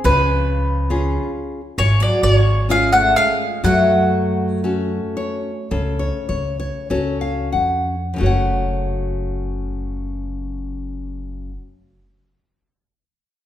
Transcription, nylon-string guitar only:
0, 0, Header, 1, 2, 480
1, 0, Start_track
1, 0, Key_signature, 3, "minor"
1, 0, Tempo, 862069
1, 28, Time_signature, 4, 2, 24, 8
1, 989, Tempo, 911854
1, 1469, Tempo, 944882
1, 1949, Tempo, 996678
1, 2429, Tempo, 1083032
1, 2909, Tempo, 1188119
1, 3389, Tempo, 1321586
1, 5771, End_track
2, 0, Start_track
2, 0, Title_t, "Nylon-string guitar"
2, 0, Program_c, 0, 24
2, 28, Note_on_c, 0, 49, 73
2, 488, Note_off_c, 0, 49, 0
2, 501, Note_on_c, 0, 65, 46
2, 502, Note_on_c, 0, 61, 50
2, 505, Note_on_c, 0, 68, 58
2, 891, Note_off_c, 0, 65, 0
2, 892, Note_off_c, 0, 61, 0
2, 894, Note_off_c, 0, 68, 0
2, 991, Note_on_c, 0, 56, 67
2, 1456, Note_off_c, 0, 56, 0
2, 1469, Note_on_c, 0, 61, 53
2, 1472, Note_on_c, 0, 65, 46
2, 1475, Note_on_c, 0, 68, 64
2, 1853, Note_off_c, 0, 61, 0
2, 1856, Note_off_c, 0, 65, 0
2, 1856, Note_off_c, 0, 68, 0
2, 1951, Note_on_c, 0, 54, 69
2, 2415, Note_off_c, 0, 54, 0
2, 2433, Note_on_c, 0, 61, 47
2, 2434, Note_on_c, 0, 66, 41
2, 2437, Note_on_c, 0, 69, 49
2, 2667, Note_on_c, 0, 73, 62
2, 2815, Note_off_c, 0, 61, 0
2, 2817, Note_off_c, 0, 66, 0
2, 2817, Note_off_c, 0, 69, 0
2, 2894, Note_off_c, 0, 73, 0
2, 2908, Note_on_c, 0, 49, 65
2, 2908, Note_on_c, 0, 69, 63
2, 3016, Note_off_c, 0, 69, 0
2, 3022, Note_on_c, 0, 73, 65
2, 3134, Note_off_c, 0, 73, 0
2, 3141, Note_on_c, 0, 73, 61
2, 3255, Note_off_c, 0, 73, 0
2, 3266, Note_on_c, 0, 73, 66
2, 3374, Note_off_c, 0, 49, 0
2, 3381, Note_off_c, 0, 73, 0
2, 3389, Note_on_c, 0, 61, 51
2, 3390, Note_on_c, 0, 66, 43
2, 3391, Note_on_c, 0, 73, 69
2, 3392, Note_on_c, 0, 69, 51
2, 3496, Note_off_c, 0, 73, 0
2, 3501, Note_on_c, 0, 77, 60
2, 3611, Note_off_c, 0, 77, 0
2, 3616, Note_on_c, 0, 78, 56
2, 3768, Note_off_c, 0, 61, 0
2, 3769, Note_off_c, 0, 66, 0
2, 3770, Note_off_c, 0, 69, 0
2, 3838, Note_on_c, 0, 42, 51
2, 3846, Note_off_c, 0, 78, 0
2, 3847, Note_on_c, 0, 49, 50
2, 3855, Note_on_c, 0, 57, 47
2, 3863, Note_on_c, 0, 66, 50
2, 3873, Note_on_c, 0, 73, 47
2, 3882, Note_on_c, 0, 78, 60
2, 5055, Note_off_c, 0, 42, 0
2, 5065, Note_off_c, 0, 49, 0
2, 5072, Note_off_c, 0, 57, 0
2, 5081, Note_off_c, 0, 66, 0
2, 5091, Note_off_c, 0, 73, 0
2, 5100, Note_off_c, 0, 78, 0
2, 5771, End_track
0, 0, End_of_file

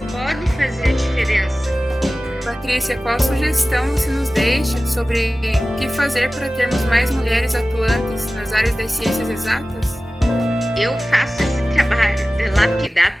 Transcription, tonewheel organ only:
0, 0, Header, 1, 2, 480
1, 0, Start_track
1, 0, Key_signature, 0, "major"
1, 0, Tempo, 779626
1, 530, Time_signature, 6, 3, 24, 8
1, 7920, End_track
2, 0, Start_track
2, 0, Title_t, "Tonewheel organ"
2, 0, Program_c, 0, 16
2, 0, Note_on_c, 0, 53, 60
2, 0, Note_on_c, 0, 57, 53
2, 0, Note_on_c, 0, 59, 52
2, 0, Note_on_c, 0, 67, 62
2, 0, Note_on_c, 0, 76, 53
2, 516, Note_off_c, 0, 53, 0
2, 516, Note_off_c, 0, 59, 0
2, 517, Note_off_c, 0, 57, 0
2, 519, Note_off_c, 0, 67, 0
2, 519, Note_off_c, 0, 76, 0
2, 532, Note_on_c, 0, 52, 53
2, 532, Note_on_c, 0, 62, 48
2, 533, Note_on_c, 0, 55, 46
2, 534, Note_on_c, 0, 67, 59
2, 1957, Note_off_c, 0, 62, 0
2, 1977, Note_on_c, 0, 57, 47
2, 2671, Note_off_c, 0, 55, 0
2, 2671, Note_off_c, 0, 67, 0
2, 2687, Note_off_c, 0, 57, 0
2, 2689, Note_on_c, 0, 58, 52
2, 2695, Note_on_c, 0, 69, 63
2, 2698, Note_on_c, 0, 62, 52
2, 3388, Note_off_c, 0, 52, 0
2, 3403, Note_off_c, 0, 58, 0
2, 3406, Note_off_c, 0, 69, 0
2, 3408, Note_off_c, 0, 62, 0
2, 3409, Note_on_c, 0, 76, 47
2, 3410, Note_on_c, 0, 57, 50
2, 3411, Note_on_c, 0, 67, 60
2, 3412, Note_on_c, 0, 53, 56
2, 4836, Note_off_c, 0, 76, 0
2, 4844, Note_on_c, 0, 62, 50
2, 4852, Note_on_c, 0, 59, 51
2, 5550, Note_off_c, 0, 57, 0
2, 5551, Note_off_c, 0, 67, 0
2, 5561, Note_off_c, 0, 62, 0
2, 5565, Note_off_c, 0, 59, 0
2, 5572, Note_on_c, 0, 69, 60
2, 5575, Note_on_c, 0, 63, 46
2, 5579, Note_on_c, 0, 57, 48
2, 6279, Note_off_c, 0, 69, 0
2, 6286, Note_on_c, 0, 69, 57
2, 6287, Note_off_c, 0, 63, 0
2, 6288, Note_on_c, 0, 58, 48
2, 6289, Note_off_c, 0, 57, 0
2, 6289, Note_on_c, 0, 62, 48
2, 6989, Note_off_c, 0, 53, 0
2, 7002, Note_off_c, 0, 69, 0
2, 7004, Note_off_c, 0, 62, 0
2, 7016, Note_on_c, 0, 55, 49
2, 7020, Note_on_c, 0, 52, 57
2, 7025, Note_on_c, 0, 67, 66
2, 7716, Note_off_c, 0, 58, 0
2, 7728, Note_off_c, 0, 55, 0
2, 7730, Note_off_c, 0, 52, 0
2, 7732, Note_off_c, 0, 67, 0
2, 7734, Note_on_c, 0, 69, 62
2, 7735, Note_on_c, 0, 57, 51
2, 7736, Note_on_c, 0, 53, 56
2, 7738, Note_on_c, 0, 76, 51
2, 7920, Note_off_c, 0, 53, 0
2, 7920, Note_off_c, 0, 57, 0
2, 7920, Note_off_c, 0, 69, 0
2, 7920, Note_off_c, 0, 76, 0
2, 7920, End_track
0, 0, End_of_file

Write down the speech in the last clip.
pode fazer a diferença. Patrícia, qual sugestão você nos deixa sobre o que fazer para termos mais mulheres atuantes nas áreas das ciências exatas? Eu faço esse trabalho de lapidar